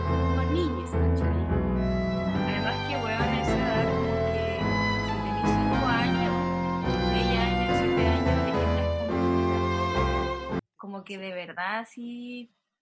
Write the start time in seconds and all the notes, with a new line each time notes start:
Already playing: C5
0.05 E2 E3 A3 C4
0.10 A4
0.92 E2 E3 A3 C4 A4
1.20 E2 E3 G#3 B3 G#4
1.48 B1 B2 E3 G#3 B3 G#4
1.78 E5
2.06 F1
2.13 E2
2.21 F2
2.27 F#2
2.33 G1 G2 D3 G3 B3 D4 G4 G5
2.37 G4
2.92 F5
3.18 D2 D3 G3 B3 D4 G4
3.47 A1 A2 E3 A3 C4 E4 A4 E5
3.73 E1 E2 E3 A3 C4 E4 A4
3.90 C5
4.04 E5
4.58 G#1 G#2 E3 G#3 B3 E4 G#4 B5
4.62 G#4
5.08 A5
5.18 G#5
5.43 G#1 G#2 E3 G#3 B3 E4 G#4
5.71 A#1 A#2 C3 F3 A#3 C4 F4 A#4 G5
5.98 F1 F2 C3 F3 A#3 C4 F4 A#4
6.14 F5
6.28 C5
6.83 B1 B2 D3 F3 B3 D4 F4 B4 G5
6.87 F4
7.40 F5
7.68 F1 F2 D3 F3 B3 D4 F4 B4
7.91 F5
7.96 E2 E3 A3 C4 E4 A4 E5
8.24 E2 E3 A3 C4 E4 A4
8.52 E2 E3 G#3 B3 E4 G#4 D5
9.08 F2 F3 A3 C4 F4 G4 C5
9.95 C2 C3 F3 A3 C4 F4 G4
10.49 F2 F3 A3 C4 F4 G4
10.53 G4